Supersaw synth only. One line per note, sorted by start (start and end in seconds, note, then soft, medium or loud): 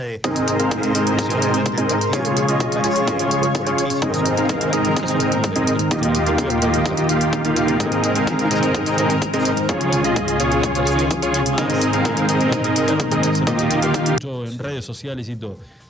0.24 0.57 C4 medium
0.24 0.57 D#4 medium
0.24 0.57 G#4 medium
0.24 0.57 A#4 medium
0.24 0.57 D#5 medium
0.60 0.92 C4 medium
0.60 0.92 D#4 medium
0.60 0.92 G#4 medium
0.60 0.92 A#4 medium
0.60 0.92 F5 medium
0.95 1.28 C4 medium
0.95 1.28 D#4 medium
0.95 1.28 G#4 medium
0.95 1.28 A#4 medium
0.95 1.28 D#5 medium
1.30 1.59 C4 medium
1.30 1.59 D#4 medium
1.30 1.59 G#4 medium
1.30 1.59 A#4 medium
1.30 1.59 D#5 medium
1.78 1.95 C4 medium
1.78 1.95 D#4 medium
1.78 1.95 G#4 medium
1.78 1.95 A#4 medium
1.78 1.95 D#5 loud
2.13 2.46 F4 medium
2.13 2.46 G#4 medium
2.13 2.46 C#5 medium
2.48 2.81 F4 medium
2.48 2.81 G#4 medium
2.48 2.81 D#5 medium
2.84 3.17 F4 medium
2.84 3.17 G#4 medium
2.84 3.17 C#5 medium
3.19 3.48 F4 medium
3.19 3.48 G#4 medium
3.19 3.48 C#5 medium
3.67 3.84 F4 medium
3.67 3.84 G#4 medium
3.67 3.84 C#5 loud
4.02 4.35 C4 medium
4.02 4.35 D#4 medium
4.02 4.35 G#4 medium
4.02 4.35 A#4 medium
4.02 4.35 D#5 medium
4.38 4.70 C4 medium
4.38 4.70 D#4 medium
4.38 4.70 G#4 medium
4.38 4.70 A#4 medium
4.38 4.70 F5 medium
4.73 5.06 C4 medium
4.73 5.06 D#4 medium
4.73 5.06 G#4 medium
4.73 5.06 A#4 medium
4.73 5.06 D#5 medium
5.08 5.37 C4 medium
5.08 5.37 D#4 medium
5.08 5.37 G#4 medium
5.08 5.37 A#4 medium
5.08 5.37 D#5 medium
5.56 5.73 C4 medium
5.56 5.73 D#4 medium
5.56 5.73 G#4 medium
5.56 5.73 A#4 medium
5.56 5.73 D#5 loud
5.91 6.24 A#3 medium
5.91 6.24 D#4 medium
5.91 6.24 F4 medium
5.91 6.24 G4 medium
5.91 6.24 D#5 medium
6.26 6.59 A#3 medium
6.26 6.59 D#4 medium
6.26 6.59 F4 medium
6.26 6.59 G4 medium
6.26 6.59 F5 medium
6.62 6.94 A#3 medium
6.62 6.95 D#4 medium
6.62 6.95 F4 medium
6.62 6.94 G4 medium
6.62 6.95 D#5 medium
6.97 7.07 A#3 medium
6.97 7.07 D#4 medium
6.97 7.07 F4 medium
6.97 7.07 G4 medium
6.97 7.07 D#5 medium
7.09 7.42 A#3 medium
7.09 7.42 D#4 medium
7.09 7.42 F4 medium
7.09 7.42 G4 medium
7.09 7.42 F5 medium
7.45 7.55 A#3 medium
7.45 7.55 D#4 medium
7.45 7.55 F4 medium
7.45 7.55 G4 medium
7.45 7.55 F5 medium
7.56 7.77 A#3 medium
7.56 7.77 D#4 medium
7.56 7.77 F4 medium
7.56 7.77 G4 medium
7.56 7.77 F5 loud
7.80 8.13 C4 medium
7.80 8.13 D#4 medium
7.80 8.13 G#4 medium
7.80 8.13 A#4 medium
7.80 8.13 D#5 medium
8.15 8.48 C4 medium
8.15 8.48 D#4 medium
8.15 8.48 G#4 medium
8.15 8.48 A#4 medium
8.15 8.48 F5 medium
8.51 8.83 C4 medium
8.51 8.83 D#4 medium
8.51 8.83 G#4 medium
8.51 8.83 A#4 medium
8.51 8.83 D#5 medium
8.86 9.15 C4 medium
8.86 9.15 D#4 medium
8.86 9.15 G#4 medium
8.86 9.15 A#4 medium
8.86 9.15 D#5 medium
9.33 9.51 C4 medium
9.33 9.51 D#4 medium
9.33 9.51 G#4 medium
9.33 9.51 A#4 medium
9.33 9.51 D#5 loud
9.69 10.02 F4 medium
9.69 10.02 G#4 medium
9.69 10.02 C#5 medium
10.04 10.37 F4 medium
10.04 10.37 G#4 medium
10.04 10.37 D#5 medium
10.40 10.72 F4 medium
10.40 10.72 G#4 medium
10.40 10.72 C#5 medium
10.75 11.04 F4 medium
10.75 11.04 G#4 medium
10.75 11.04 C#5 medium
11.23 11.40 F4 medium
11.23 11.40 G#4 medium
11.23 11.40 C#5 loud
11.58 11.91 C4 medium
11.58 11.91 D#4 medium
11.58 11.91 G#4 medium
11.58 11.91 A#4 medium
11.58 11.91 D#5 medium
11.93 12.26 C4 medium
11.93 12.26 D#4 medium
11.93 12.26 G#4 medium
11.93 12.26 A#4 medium
11.93 12.26 F5 medium
12.29 12.61 C4 medium
12.29 12.61 D#4 medium
12.29 12.61 G#4 medium
12.29 12.61 A#4 medium
12.29 12.61 D#5 medium
12.64 12.93 C4 medium
12.64 12.93 D#4 medium
12.64 12.93 G#4 medium
12.64 12.93 A#4 medium
12.64 12.93 D#5 medium
13.11 13.29 C4 medium
13.11 13.29 D#4 medium
13.11 13.29 G#4 medium
13.11 13.29 A#4 medium
13.11 13.29 D#5 loud
13.47 13.80 A#3 medium
13.47 13.80 D#4 medium
13.47 13.80 F4 medium
13.47 13.80 G4 medium
13.47 13.80 D#5 medium
13.82 14.15 A#3 medium
13.82 14.15 D#4 medium
13.82 14.15 F4 medium
13.82 14.15 G4 medium
13.82 14.15 F5 medium